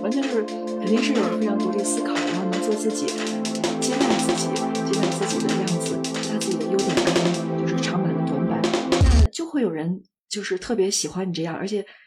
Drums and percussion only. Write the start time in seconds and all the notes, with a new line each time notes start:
0.12 closed hi-hat
0.22 snare
0.30 closed hi-hat
0.48 closed hi-hat
0.67 closed hi-hat
0.87 closed hi-hat
0.96 snare
1.04 closed hi-hat
1.14 snare
1.23 closed hi-hat
1.32 closed hi-hat
1.41 closed hi-hat
1.60 closed hi-hat
1.78 closed hi-hat
1.89 closed hi-hat
1.97 closed hi-hat
2.15 snare, closed hi-hat
2.26 snare
2.34 closed hi-hat
2.52 snare, closed hi-hat
2.71 closed hi-hat
2.90 closed hi-hat
3.08 closed hi-hat, open hi-hat
3.18 snare, closed hi-hat
3.27 closed hi-hat, open hi-hat
3.45 closed hi-hat, open hi-hat
3.55 closed hi-hat
3.64 snare, closed hi-hat, open hi-hat
3.82 closed hi-hat, open hi-hat
3.91 snare
4.01 snare, closed hi-hat, open hi-hat
4.10 snare
4.19 closed hi-hat, open hi-hat
4.29 snare, closed hi-hat
4.37 closed hi-hat, open hi-hat
4.56 closed hi-hat, open hi-hat
4.75 closed hi-hat, open hi-hat
4.85 closed hi-hat
4.93 closed hi-hat, open hi-hat
5.03 snare
5.11 closed hi-hat, open hi-hat
5.21 snare
5.30 closed hi-hat, open hi-hat
5.40 closed hi-hat
5.49 snare, closed hi-hat, open hi-hat
5.68 closed hi-hat, open hi-hat
5.85 closed hi-hat, open hi-hat
6.04 closed hi-hat, open hi-hat
6.15 snare, closed hi-hat
6.23 closed hi-hat, open hi-hat
6.41 closed hi-hat, open hi-hat
6.51 closed hi-hat
6.60 closed hi-hat
6.79 closed hi-hat, open hi-hat
6.88 snare
6.97 snare, closed hi-hat, open hi-hat
7.07 snare, open hi-hat
7.15 snare, closed hi-hat, open hi-hat
7.25 snare, closed hi-hat
7.34 closed hi-hat, open hi-hat
8.64 snare
8.73 snare
8.92 snare
9.01 kick, open hi-hat, crash
9.11 closed hi-hat
9.19 kick, open hi-hat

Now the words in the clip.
完全就是肯定是有非常独立思考，然后能做自己。接纳自己，接纳自己的样子，接纳自己的优点跟就是长板跟短板，那就会有人就是特别喜欢你这样，而且